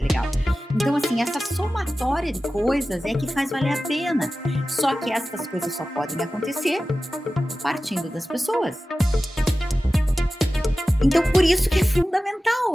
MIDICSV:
0, 0, Header, 1, 7, 480
1, 0, Start_track
1, 0, Tempo, 468750
1, 1540, Time_signature, 4, 2, 24, 8
1, 12317, End_track
2, 0, Start_track
2, 0, Title_t, "Flute"
2, 0, Program_c, 0, 73
2, 3701, Note_on_c, 0, 72, 85
2, 3889, Note_off_c, 0, 72, 0
2, 5038, Note_on_c, 0, 70, 81
2, 5104, Note_off_c, 0, 70, 0
2, 5140, Note_on_c, 0, 70, 71
2, 5229, Note_off_c, 0, 70, 0
2, 11381, Note_on_c, 0, 72, 91
2, 11569, Note_off_c, 0, 72, 0
2, 12317, End_track
3, 0, Start_track
3, 0, Title_t, "Synth pluck"
3, 0, Program_c, 1, 84
3, 239, Note_on_c, 1, 63, 82
3, 267, Note_off_c, 1, 63, 0
3, 478, Note_on_c, 1, 65, 76
3, 499, Note_off_c, 1, 65, 0
3, 821, Note_on_c, 1, 68, 100
3, 859, Note_off_c, 1, 68, 0
3, 1060, Note_on_c, 1, 65, 86
3, 1098, Note_off_c, 1, 65, 0
3, 1300, Note_on_c, 1, 65, 82
3, 1324, Note_off_c, 1, 65, 0
3, 1438, Note_on_c, 1, 68, 77
3, 1467, Note_off_c, 1, 68, 0
3, 1541, Note_on_c, 1, 65, 75
3, 1564, Note_off_c, 1, 65, 0
3, 1918, Note_on_c, 1, 63, 70
3, 1947, Note_off_c, 1, 63, 0
3, 2158, Note_on_c, 1, 65, 74
3, 2179, Note_off_c, 1, 65, 0
3, 2500, Note_on_c, 1, 63, 80
3, 2539, Note_off_c, 1, 63, 0
3, 2741, Note_on_c, 1, 65, 71
3, 2764, Note_off_c, 1, 65, 0
3, 3118, Note_on_c, 1, 63, 74
3, 3147, Note_off_c, 1, 63, 0
3, 3358, Note_on_c, 1, 65, 73
3, 3378, Note_off_c, 1, 65, 0
3, 3700, Note_on_c, 1, 63, 72
3, 3739, Note_off_c, 1, 63, 0
3, 3940, Note_on_c, 1, 65, 82
3, 3963, Note_off_c, 1, 65, 0
3, 4319, Note_on_c, 1, 63, 73
3, 4347, Note_off_c, 1, 63, 0
3, 4558, Note_on_c, 1, 65, 75
3, 4578, Note_off_c, 1, 65, 0
3, 4900, Note_on_c, 1, 63, 78
3, 4939, Note_off_c, 1, 63, 0
3, 5141, Note_on_c, 1, 65, 79
3, 5164, Note_off_c, 1, 65, 0
3, 5519, Note_on_c, 1, 63, 71
3, 5547, Note_off_c, 1, 63, 0
3, 5758, Note_on_c, 1, 65, 72
3, 5778, Note_off_c, 1, 65, 0
3, 6100, Note_on_c, 1, 63, 74
3, 6139, Note_off_c, 1, 63, 0
3, 6340, Note_on_c, 1, 65, 79
3, 6363, Note_off_c, 1, 65, 0
3, 6718, Note_on_c, 1, 63, 69
3, 6747, Note_off_c, 1, 63, 0
3, 6958, Note_on_c, 1, 65, 72
3, 6978, Note_off_c, 1, 65, 0
3, 7301, Note_on_c, 1, 63, 80
3, 7339, Note_off_c, 1, 63, 0
3, 7541, Note_on_c, 1, 65, 75
3, 7564, Note_off_c, 1, 65, 0
3, 7918, Note_on_c, 1, 63, 75
3, 7947, Note_off_c, 1, 63, 0
3, 8158, Note_on_c, 1, 65, 72
3, 8178, Note_off_c, 1, 65, 0
3, 8501, Note_on_c, 1, 63, 73
3, 8539, Note_off_c, 1, 63, 0
3, 8741, Note_on_c, 1, 65, 83
3, 8764, Note_off_c, 1, 65, 0
3, 9118, Note_on_c, 1, 63, 70
3, 9147, Note_off_c, 1, 63, 0
3, 9221, Note_on_c, 1, 65, 81
3, 9244, Note_off_c, 1, 65, 0
3, 9598, Note_on_c, 1, 63, 72
3, 9627, Note_off_c, 1, 63, 0
3, 9838, Note_on_c, 1, 65, 77
3, 9859, Note_off_c, 1, 65, 0
3, 10181, Note_on_c, 1, 63, 89
3, 10219, Note_off_c, 1, 63, 0
3, 10420, Note_on_c, 1, 65, 79
3, 10443, Note_off_c, 1, 65, 0
3, 10798, Note_on_c, 1, 63, 81
3, 10827, Note_off_c, 1, 63, 0
3, 11038, Note_on_c, 1, 65, 74
3, 11058, Note_off_c, 1, 65, 0
3, 11381, Note_on_c, 1, 63, 78
3, 11419, Note_off_c, 1, 63, 0
3, 11620, Note_on_c, 1, 65, 86
3, 11643, Note_off_c, 1, 65, 0
3, 11998, Note_on_c, 1, 63, 82
3, 12027, Note_off_c, 1, 63, 0
3, 12238, Note_on_c, 1, 65, 78
3, 12259, Note_off_c, 1, 65, 0
3, 12317, End_track
4, 0, Start_track
4, 0, Title_t, "Synth drone"
4, 0, Program_c, 2, 95
4, 1539, Note_on_c, 2, 60, 76
4, 8260, Note_off_c, 2, 60, 0
4, 12317, End_track
5, 0, Start_track
5, 0, Title_t, "Analog synth bass"
5, 0, Program_c, 3, 38
5, 340, Note_on_c, 3, 29, 84
5, 430, Note_off_c, 3, 29, 0
5, 478, Note_on_c, 3, 36, 77
5, 545, Note_off_c, 3, 36, 0
5, 1678, Note_on_c, 3, 29, 93
5, 1745, Note_off_c, 3, 29, 0
5, 1919, Note_on_c, 3, 29, 90
5, 1985, Note_off_c, 3, 29, 0
5, 2260, Note_on_c, 3, 29, 80
5, 2350, Note_off_c, 3, 29, 0
5, 2398, Note_on_c, 3, 36, 76
5, 2465, Note_off_c, 3, 36, 0
5, 2638, Note_on_c, 3, 29, 92
5, 2705, Note_off_c, 3, 29, 0
5, 2741, Note_on_c, 3, 29, 87
5, 2830, Note_off_c, 3, 29, 0
5, 3118, Note_on_c, 3, 29, 90
5, 3185, Note_off_c, 3, 29, 0
5, 3220, Note_on_c, 3, 29, 93
5, 3310, Note_off_c, 3, 29, 0
5, 3598, Note_on_c, 3, 29, 90
5, 3665, Note_off_c, 3, 29, 0
5, 3838, Note_on_c, 3, 29, 96
5, 3905, Note_off_c, 3, 29, 0
5, 4180, Note_on_c, 3, 29, 79
5, 4270, Note_off_c, 3, 29, 0
5, 4318, Note_on_c, 3, 36, 73
5, 4385, Note_off_c, 3, 36, 0
5, 4660, Note_on_c, 3, 32, 81
5, 4750, Note_off_c, 3, 32, 0
5, 5140, Note_on_c, 3, 29, 78
5, 5230, Note_off_c, 3, 29, 0
5, 5518, Note_on_c, 3, 29, 94
5, 5585, Note_off_c, 3, 29, 0
5, 5758, Note_on_c, 3, 29, 94
5, 5825, Note_off_c, 3, 29, 0
5, 6101, Note_on_c, 3, 29, 80
5, 6190, Note_off_c, 3, 29, 0
5, 6238, Note_on_c, 3, 36, 74
5, 6305, Note_off_c, 3, 36, 0
5, 6478, Note_on_c, 3, 29, 95
5, 6545, Note_off_c, 3, 29, 0
5, 6581, Note_on_c, 3, 29, 90
5, 6670, Note_off_c, 3, 29, 0
5, 6958, Note_on_c, 3, 29, 94
5, 7025, Note_off_c, 3, 29, 0
5, 7060, Note_on_c, 3, 29, 96
5, 7150, Note_off_c, 3, 29, 0
5, 7438, Note_on_c, 3, 29, 94
5, 7505, Note_off_c, 3, 29, 0
5, 7678, Note_on_c, 3, 29, 93
5, 7745, Note_off_c, 3, 29, 0
5, 8021, Note_on_c, 3, 29, 82
5, 8111, Note_off_c, 3, 29, 0
5, 8158, Note_on_c, 3, 36, 71
5, 8225, Note_off_c, 3, 36, 0
5, 9358, Note_on_c, 3, 29, 99
5, 9425, Note_off_c, 3, 29, 0
5, 9598, Note_on_c, 3, 29, 101
5, 9665, Note_off_c, 3, 29, 0
5, 9940, Note_on_c, 3, 29, 85
5, 10030, Note_off_c, 3, 29, 0
5, 10078, Note_on_c, 3, 36, 78
5, 10145, Note_off_c, 3, 36, 0
5, 10318, Note_on_c, 3, 29, 98
5, 10385, Note_off_c, 3, 29, 0
5, 10420, Note_on_c, 3, 29, 97
5, 10510, Note_off_c, 3, 29, 0
5, 10798, Note_on_c, 3, 29, 97
5, 10865, Note_off_c, 3, 29, 0
5, 10900, Note_on_c, 3, 29, 104
5, 10990, Note_off_c, 3, 29, 0
5, 11278, Note_on_c, 3, 29, 102
5, 11345, Note_off_c, 3, 29, 0
5, 11518, Note_on_c, 3, 29, 98
5, 11585, Note_off_c, 3, 29, 0
5, 11862, Note_on_c, 3, 29, 80
5, 11951, Note_off_c, 3, 29, 0
5, 11998, Note_on_c, 3, 36, 78
5, 12065, Note_off_c, 3, 36, 0
5, 12317, End_track
6, 0, Start_track
6, 0, Title_t, "Sub drop"
6, 0, Program_c, 4, 103
6, 1541, Note_on_c, 4, 60, 66
6, 3461, Note_off_c, 4, 60, 0
6, 12317, End_track
7, 0, Start_track
7, 0, Title_t, "Drums"
7, 101, Note_on_c, 9, 36, 120
7, 101, Note_on_c, 9, 38, 96
7, 203, Note_off_c, 9, 36, 0
7, 203, Note_off_c, 9, 38, 0
7, 341, Note_on_c, 9, 42, 88
7, 443, Note_off_c, 9, 42, 0
7, 718, Note_on_c, 9, 47, 77
7, 820, Note_off_c, 9, 47, 0
7, 820, Note_on_c, 9, 42, 91
7, 821, Note_on_c, 9, 47, 76
7, 923, Note_off_c, 9, 42, 0
7, 923, Note_off_c, 9, 47, 0
7, 1061, Note_on_c, 9, 38, 89
7, 1061, Note_on_c, 9, 61, 72
7, 1163, Note_off_c, 9, 38, 0
7, 1163, Note_off_c, 9, 61, 0
7, 1300, Note_on_c, 9, 42, 54
7, 1369, Note_off_c, 9, 42, 0
7, 1369, Note_on_c, 9, 42, 65
7, 1438, Note_off_c, 9, 42, 0
7, 1438, Note_on_c, 9, 42, 76
7, 1490, Note_off_c, 9, 42, 0
7, 1490, Note_on_c, 9, 42, 82
7, 1541, Note_on_c, 9, 82, 40
7, 1592, Note_off_c, 9, 42, 0
7, 1643, Note_off_c, 9, 82, 0
7, 1918, Note_on_c, 9, 82, 51
7, 2020, Note_off_c, 9, 82, 0
7, 2020, Note_on_c, 9, 82, 41
7, 2123, Note_off_c, 9, 82, 0
7, 2398, Note_on_c, 9, 82, 46
7, 2500, Note_off_c, 9, 82, 0
7, 2501, Note_on_c, 9, 61, 49
7, 2501, Note_on_c, 9, 82, 37
7, 2603, Note_off_c, 9, 61, 0
7, 2603, Note_off_c, 9, 82, 0
7, 2740, Note_on_c, 9, 61, 66
7, 2842, Note_off_c, 9, 61, 0
7, 2878, Note_on_c, 9, 82, 48
7, 2980, Note_off_c, 9, 82, 0
7, 2981, Note_on_c, 9, 82, 39
7, 3083, Note_off_c, 9, 82, 0
7, 3220, Note_on_c, 9, 47, 74
7, 3220, Note_on_c, 9, 61, 50
7, 3323, Note_off_c, 9, 47, 0
7, 3323, Note_off_c, 9, 61, 0
7, 3358, Note_on_c, 9, 82, 50
7, 3461, Note_off_c, 9, 82, 0
7, 3461, Note_on_c, 9, 82, 36
7, 3563, Note_off_c, 9, 82, 0
7, 3598, Note_on_c, 9, 61, 52
7, 3700, Note_off_c, 9, 61, 0
7, 3700, Note_on_c, 9, 47, 87
7, 3802, Note_off_c, 9, 47, 0
7, 3839, Note_on_c, 9, 82, 50
7, 3941, Note_off_c, 9, 82, 0
7, 3941, Note_on_c, 9, 82, 41
7, 4043, Note_off_c, 9, 82, 0
7, 4319, Note_on_c, 9, 82, 46
7, 4421, Note_off_c, 9, 82, 0
7, 4421, Note_on_c, 9, 82, 36
7, 4523, Note_off_c, 9, 82, 0
7, 4558, Note_on_c, 9, 47, 75
7, 4660, Note_off_c, 9, 47, 0
7, 4660, Note_on_c, 9, 47, 75
7, 4763, Note_off_c, 9, 47, 0
7, 4798, Note_on_c, 9, 82, 47
7, 4900, Note_on_c, 9, 61, 71
7, 4901, Note_off_c, 9, 82, 0
7, 4901, Note_on_c, 9, 82, 39
7, 5003, Note_off_c, 9, 61, 0
7, 5004, Note_off_c, 9, 82, 0
7, 5038, Note_on_c, 9, 61, 51
7, 5140, Note_off_c, 9, 61, 0
7, 5279, Note_on_c, 9, 82, 48
7, 5381, Note_off_c, 9, 82, 0
7, 5381, Note_on_c, 9, 82, 39
7, 5483, Note_off_c, 9, 82, 0
7, 5759, Note_on_c, 9, 82, 49
7, 5861, Note_off_c, 9, 82, 0
7, 5861, Note_on_c, 9, 82, 38
7, 5964, Note_off_c, 9, 82, 0
7, 6239, Note_on_c, 9, 82, 45
7, 6341, Note_off_c, 9, 82, 0
7, 6341, Note_on_c, 9, 61, 51
7, 6341, Note_on_c, 9, 82, 38
7, 6443, Note_off_c, 9, 61, 0
7, 6443, Note_off_c, 9, 82, 0
7, 6580, Note_on_c, 9, 61, 69
7, 6683, Note_off_c, 9, 61, 0
7, 6719, Note_on_c, 9, 82, 46
7, 6821, Note_off_c, 9, 82, 0
7, 6821, Note_on_c, 9, 82, 36
7, 6923, Note_off_c, 9, 82, 0
7, 7060, Note_on_c, 9, 47, 77
7, 7060, Note_on_c, 9, 61, 51
7, 7163, Note_off_c, 9, 47, 0
7, 7163, Note_off_c, 9, 61, 0
7, 7198, Note_on_c, 9, 82, 48
7, 7300, Note_off_c, 9, 82, 0
7, 7300, Note_on_c, 9, 82, 37
7, 7402, Note_off_c, 9, 82, 0
7, 7437, Note_on_c, 9, 61, 54
7, 7539, Note_on_c, 9, 47, 84
7, 7540, Note_off_c, 9, 61, 0
7, 7642, Note_off_c, 9, 47, 0
7, 7678, Note_on_c, 9, 82, 47
7, 7780, Note_off_c, 9, 82, 0
7, 7780, Note_on_c, 9, 82, 37
7, 7882, Note_off_c, 9, 82, 0
7, 8157, Note_on_c, 9, 82, 44
7, 8260, Note_off_c, 9, 82, 0
7, 9220, Note_on_c, 9, 36, 112
7, 9220, Note_on_c, 9, 49, 103
7, 9220, Note_on_c, 9, 82, 66
7, 9322, Note_off_c, 9, 49, 0
7, 9322, Note_off_c, 9, 82, 0
7, 9323, Note_off_c, 9, 36, 0
7, 9357, Note_on_c, 9, 61, 79
7, 9460, Note_off_c, 9, 61, 0
7, 9460, Note_on_c, 9, 42, 90
7, 9562, Note_off_c, 9, 42, 0
7, 9598, Note_on_c, 9, 82, 30
7, 9700, Note_off_c, 9, 82, 0
7, 9700, Note_on_c, 9, 36, 119
7, 9700, Note_on_c, 9, 38, 98
7, 9700, Note_on_c, 9, 82, 68
7, 9802, Note_off_c, 9, 38, 0
7, 9802, Note_off_c, 9, 82, 0
7, 9803, Note_off_c, 9, 36, 0
7, 9940, Note_on_c, 9, 42, 95
7, 10042, Note_off_c, 9, 42, 0
7, 10180, Note_on_c, 9, 36, 124
7, 10180, Note_on_c, 9, 82, 63
7, 10282, Note_off_c, 9, 82, 0
7, 10283, Note_off_c, 9, 36, 0
7, 10318, Note_on_c, 9, 82, 30
7, 10420, Note_off_c, 9, 82, 0
7, 10420, Note_on_c, 9, 42, 96
7, 10523, Note_off_c, 9, 42, 0
7, 10558, Note_on_c, 9, 82, 43
7, 10660, Note_off_c, 9, 82, 0
7, 10660, Note_on_c, 9, 38, 95
7, 10660, Note_on_c, 9, 82, 67
7, 10661, Note_on_c, 9, 36, 110
7, 10763, Note_off_c, 9, 36, 0
7, 10763, Note_off_c, 9, 38, 0
7, 10763, Note_off_c, 9, 82, 0
7, 10798, Note_on_c, 9, 82, 29
7, 10900, Note_off_c, 9, 82, 0
7, 10900, Note_on_c, 9, 61, 76
7, 10901, Note_on_c, 9, 42, 94
7, 11003, Note_off_c, 9, 42, 0
7, 11003, Note_off_c, 9, 61, 0
7, 11038, Note_on_c, 9, 82, 45
7, 11141, Note_off_c, 9, 82, 0
7, 11141, Note_on_c, 9, 36, 123
7, 11141, Note_on_c, 9, 82, 62
7, 11243, Note_off_c, 9, 36, 0
7, 11243, Note_off_c, 9, 82, 0
7, 11278, Note_on_c, 9, 47, 87
7, 11278, Note_on_c, 9, 61, 82
7, 11380, Note_off_c, 9, 47, 0
7, 11380, Note_off_c, 9, 61, 0
7, 11381, Note_on_c, 9, 42, 91
7, 11484, Note_off_c, 9, 42, 0
7, 11519, Note_on_c, 9, 82, 31
7, 11621, Note_off_c, 9, 82, 0
7, 11621, Note_on_c, 9, 36, 127
7, 11621, Note_on_c, 9, 38, 101
7, 11621, Note_on_c, 9, 82, 66
7, 11723, Note_off_c, 9, 36, 0
7, 11724, Note_off_c, 9, 38, 0
7, 11724, Note_off_c, 9, 82, 0
7, 11861, Note_on_c, 9, 42, 100
7, 11963, Note_off_c, 9, 42, 0
7, 12101, Note_on_c, 9, 36, 127
7, 12101, Note_on_c, 9, 61, 55
7, 12101, Note_on_c, 9, 82, 65
7, 12203, Note_off_c, 9, 36, 0
7, 12203, Note_off_c, 9, 61, 0
7, 12203, Note_off_c, 9, 82, 0
7, 12238, Note_on_c, 9, 47, 80
7, 12239, Note_on_c, 9, 82, 29
7, 12317, Note_off_c, 9, 47, 0
7, 12317, Note_off_c, 9, 82, 0
7, 12317, End_track
0, 0, End_of_file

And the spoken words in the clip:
legal. Então, assim, essa somatória de coisas é que faz valer a pena. Só que essas coisas só podem acontecer partindo das pessoas. Então, por isso que é fundamental